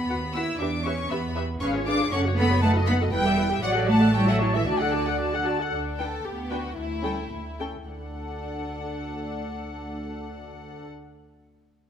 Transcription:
Already playing: cello section B3, violin section B5
0.10 double bass section D#2, viola section F#4 B4, violin section F#5
0.34 cello section E4, viola section F#4 B4, violin section F#5 E6
0.59 double bass section E2, cello section D4, viola section G4 B4, violin section E5 D6
0.84 cello section C#4, viola section G4 B4, violin section E5 C#6
1.10 double bass section E2, cello section B3, viola section G4 B4, violin section E5 B5
1.35 viola section G4 B4, violin section E5
1.60 double bass section G#1, cello section C#4, viola section G#4 B4, violin section F5 C#6
1.74 viola section F4 G#4, violin section C#5
1.87 cello section D4, viola section G#4 B4, violin section F5 D6
1.99 viola section F4 G#4, violin section C#5
2.11 double bass section F#1, cello section C#4, viola section C#4 A4, violin section F#5 C#6
2.25 viola section F#4, violin section C#5
2.37 cello section B3, viola section C#4 A4, violin section F#5 B5
2.51 viola section F#4, violin section C#5
2.62 cello section A3, viola section D#4 B4, violin section F#5 A5
2.74 viola section F#4 A4, violin section D#5
2.87 cello section B3, viola section D#4 B4, violin section F#5 B5
3.00 viola section F#4 A4, violin section D#5
3.11 double bass section E1, cello section G3, viola section E4 B4, violin section G5
3.25 viola section G4, violin section E5
3.37 viola section E4 B4, violin section G5
3.49 viola section G4, violin section E5
3.62 double bass section A1, cello section F#3, viola section F#4 D5, violin section F#5
3.75 viola section A4 F#5, violin section D5
3.87 cello section A3, viola section F#4 D5, violin section F#5 A5
4.01 viola section A4 F#5, violin section D5
4.14 cello section G3, viola section E4 C#5, violin section G5 A5
4.27 cello section F#3, viola section A4 E5, violin section E5 F#5
4.40 viola section E4 C#5, violin section A5
4.54 cello section E3, viola section A4 E5, violin section E5
4.66 double bass section D2, cello section D3, viola section F#4 D5, violin section D5 A5
4.80 viola section A4 F#5, violin section F#5
4.93 viola section F#4 D5, violin section A5
5.07 viola section A4 F#5, violin section F#5
5.19 viola section F#4 D5, violin section A5
5.33 viola section A4 F#5, violin section F#5
5.46 viola section F#4 D5, violin section A5
5.59 viola section A4 F#5, violin section F#5
5.72 double bass section D2, violin section D4
5.99 viola section D4 B4, violin section A4 G5
6.24 double bass section D2, cello section B3, violin section G4
6.50 viola section D4 B4, violin section F#4 G5
6.76 double bass section D2, cello section A3, violin section E4
7.02 cello section G3, viola section C#4 A4, violin section G5
7.31 double bass section D2, cello section A3
7.60 viola section C#4 A4, violin section G5
7.85 double bass section D2, cello section D2, viola section D4 A4, violin section D4 F#5

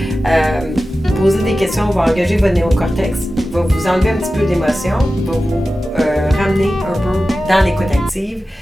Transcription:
Already playing: tine electric piano A#3 C4 D4 G4
0.10 fingered electric bass G#1, closed hi-hat, muted conga
0.27 closed hi-hat
0.43 closed hi-hat, muted conga
0.61 closed hi-hat
0.76 muted fingered electric bass stroke, snare, high conga
0.93 fingered electric bass D#2, closed hi-hat
1.04 trombone section G#2 G3 C4, tine electric piano G#3 A#3, tenor saxophone F#4
1.08 fingered electric bass F1, tine electric piano D#4 F#4, tenor saxophone G4, kick, closed hi-hat, low conga
1.18 tine electric piano G4
1.27 closed hi-hat
1.40 trombone section G#2 G3 C4, closed hi-hat
1.58 closed hi-hat
1.68 tenor saxophone F4
1.72 fingered electric bass A#1, tenor saxophone D#4, closed hi-hat, muted conga
1.92 closed hi-hat
2.07 snare, high conga
2.24 fingered electric bass F2, closed hi-hat
2.38 fingered electric bass G#1, kick, closed hi-hat, high conga
2.55 kick, closed hi-hat, high conga
2.68 fingered electric bass A#1, tine electric piano G#3 C4, kick, closed hi-hat, muted conga
2.72 tine electric piano D4 D#4
2.81 tine electric piano F4
2.88 snare, closed hi-hat
3.04 closed hi-hat, muted conga
3.22 closed hi-hat
3.37 muted fingered electric bass stroke, snare, high conga
3.55 fingered electric bass F2, closed hi-hat
3.70 tenor saxophone G#4, kick, closed hi-hat, low conga
3.88 closed hi-hat
4.00 fingered electric bass D#2, tine electric piano A#3 C4 F4 F#4, tenor saxophone G4, kick, closed hi-hat
4.10 tine electric piano G4
4.20 tenor saxophone D#4, muted fingered electric bass stroke, closed hi-hat
4.34 fingered electric bass D2, tenor saxophone D4, closed hi-hat, muted conga
4.54 snare, closed hi-hat
4.68 tenor saxophone C4, snare, high conga
4.85 fingered electric bass C2, closed hi-hat
4.97 fingered electric bass G#1, tine electric piano A#3 C4, kick, crash, high conga
5.02 tine electric piano D4 G4
5.17 closed hi-hat, high conga
5.33 fingered electric bass G#1, tine electric piano F5 G#5, closed hi-hat, muted conga
5.49 tine electric piano D5 F5, closed hi-hat
5.66 tine electric piano C5 D#5, closed hi-hat, muted conga
5.83 tine electric piano A#4 D5, closed hi-hat
5.98 tine electric piano G#4 C5, muted fingered electric bass stroke, snare, high conga
6.16 fingered electric bass D#2, tine electric piano G4 A#4, closed hi-hat
6.28 fingered electric bass F1, tine electric piano G#3 A#3, kick, low conga
6.32 tine electric piano D#3 G5, tenor saxophone G#4, closed hi-hat
6.49 closed hi-hat
6.63 tenor saxophone G4, closed hi-hat
6.80 tenor saxophone D#4, closed hi-hat
6.94 fingered electric bass A#1, tenor saxophone D4, closed hi-hat, muted conga
7.14 fingered electric bass F2, closed hi-hat
7.29 tenor saxophone D#4, snare, high conga
7.45 closed hi-hat
7.60 fingered electric bass G#1, kick, closed hi-hat, high conga
7.77 closed hi-hat, high conga
7.90 fingered electric bass A#1, tine electric piano G#3 C4, kick, closed hi-hat
7.94 tine electric piano D4 F4, tenor saxophone F4, muted conga

